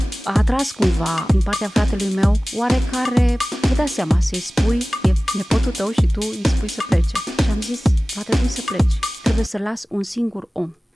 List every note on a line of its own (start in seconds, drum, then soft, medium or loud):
0.01 closed hi-hat soft
0.01 shaker soft
0.12 open hi-hat loud
0.12 ride medium
0.12 shaker medium
0.24 closed hi-hat soft
0.24 shaker soft
0.36 kick loud
0.36 closed hi-hat medium
0.36 shaker soft
0.47 closed hi-hat soft
0.59 open hi-hat loud
0.59 ride medium
0.59 shaker medium
0.71 closed hi-hat soft
0.71 shaker soft
0.82 kick loud
0.82 snare loud
0.82 closed hi-hat medium
0.82 shaker soft
0.94 closed hi-hat soft
0.94 shaker soft
1.06 open hi-hat loud
1.06 ride medium
1.06 shaker medium
1.18 closed hi-hat soft
1.18 high woodblock medium
1.18 shaker soft
1.29 kick loud
1.29 closed hi-hat medium
1.29 shaker soft
1.41 closed hi-hat soft
1.41 shaker soft
1.53 open hi-hat loud
1.53 ride medium
1.53 high woodblock medium
1.53 shaker medium
1.65 closed hi-hat soft
1.65 shaker soft
1.76 kick loud
1.76 snare loud
1.76 closed hi-hat medium
1.76 shaker soft
1.88 closed hi-hat soft
1.88 shaker soft
2.00 open hi-hat loud
2.00 ride medium
2.00 shaker medium
2.11 closed hi-hat soft
2.11 shaker soft
2.23 kick loud
2.23 closed hi-hat medium
2.23 shaker soft
2.35 closed hi-hat soft
2.47 open hi-hat loud
2.47 ride medium
2.47 shaker medium
2.58 closed hi-hat soft
2.58 shaker soft
2.70 kick loud
2.70 snare loud
2.70 closed hi-hat medium
2.70 shaker soft
2.82 closed hi-hat soft
2.82 shaker soft
2.93 open hi-hat loud
2.93 ride medium
2.93 shaker medium
3.05 closed hi-hat soft
3.05 high woodblock medium
3.05 shaker soft
3.17 kick loud
3.17 closed hi-hat medium
3.17 shaker soft
3.29 closed hi-hat soft
3.29 shaker soft
3.40 open hi-hat loud
3.40 ride medium
3.40 high woodblock medium
3.40 shaker medium
3.52 snare soft
3.52 closed hi-hat soft
3.52 shaker soft
3.64 kick loud
3.64 snare loud
3.64 closed hi-hat medium
3.64 shaker soft
3.75 closed hi-hat soft
3.75 shaker soft
3.87 open hi-hat loud
3.87 ride medium
3.87 shaker medium
3.99 closed hi-hat soft
3.99 shaker soft
4.11 kick loud
4.11 closed hi-hat medium
4.11 shaker soft
4.22 closed hi-hat soft
4.34 open hi-hat loud
4.34 ride medium
4.34 shaker medium
4.46 closed hi-hat soft
4.46 shaker soft
4.57 kick loud
4.57 snare loud
4.57 closed hi-hat medium
4.57 shaker soft
4.69 closed hi-hat soft
4.69 shaker soft
4.81 open hi-hat loud
4.81 ride medium
4.81 shaker medium
4.93 closed hi-hat soft
4.93 high woodblock medium
4.93 shaker soft
5.04 kick loud
5.04 closed hi-hat medium
5.04 shaker soft
5.16 closed hi-hat soft
5.16 shaker soft
5.28 open hi-hat loud
5.28 ride medium
5.28 high woodblock medium
5.28 shaker medium
5.40 closed hi-hat soft
5.40 shaker soft
5.51 kick loud
5.51 snare loud
5.51 closed hi-hat medium
5.51 shaker soft
5.63 closed hi-hat soft
5.63 shaker soft
5.75 open hi-hat loud
5.75 ride medium
5.75 shaker medium
5.87 closed hi-hat soft
5.87 shaker soft
5.98 kick loud
5.98 closed hi-hat medium
5.98 shaker soft
6.10 closed hi-hat soft
6.22 open hi-hat loud
6.22 ride medium
6.22 shaker medium
6.33 closed hi-hat soft
6.33 shaker soft
6.45 kick loud
6.45 snare loud
6.45 closed hi-hat medium
6.45 shaker soft
6.57 closed hi-hat soft
6.57 shaker soft
6.69 open hi-hat loud
6.69 ride medium
6.69 shaker medium
6.80 closed hi-hat soft
6.80 high woodblock medium
6.80 shaker soft
6.92 kick loud
6.92 closed hi-hat medium
6.92 shaker soft
7.04 closed hi-hat soft
7.04 shaker soft
7.15 open hi-hat loud
7.15 ride medium
7.15 high woodblock medium
7.15 shaker medium
7.27 snare soft
7.27 closed hi-hat soft
7.27 shaker soft
7.39 kick loud
7.39 snare loud
7.39 closed hi-hat medium
7.39 shaker soft
7.51 closed hi-hat soft
7.51 shaker soft
7.62 open hi-hat loud
7.62 ride medium
7.62 shaker medium
7.74 closed hi-hat soft
7.74 shaker soft
7.86 kick loud
7.86 closed hi-hat medium
7.86 shaker soft
7.97 closed hi-hat soft
8.09 open hi-hat loud
8.09 ride medium
8.09 shaker medium
8.21 closed hi-hat soft
8.21 shaker soft
8.32 kick loud
8.32 snare loud
8.32 closed hi-hat medium
8.32 shaker soft
8.44 closed hi-hat soft
8.44 shaker soft
8.56 open hi-hat loud
8.56 ride medium
8.56 shaker medium
8.68 closed hi-hat soft
8.68 high woodblock medium
8.68 shaker soft
8.79 kick loud
8.79 closed hi-hat medium
8.79 shaker soft
8.91 closed hi-hat soft
8.91 shaker soft
9.03 open hi-hat loud
9.03 ride medium
9.03 high woodblock medium
9.03 shaker medium
9.15 closed hi-hat soft
9.15 shaker soft
9.26 kick loud
9.26 snare loud
9.26 closed hi-hat medium
9.26 shaker soft
9.38 closed hi-hat soft
9.38 shaker soft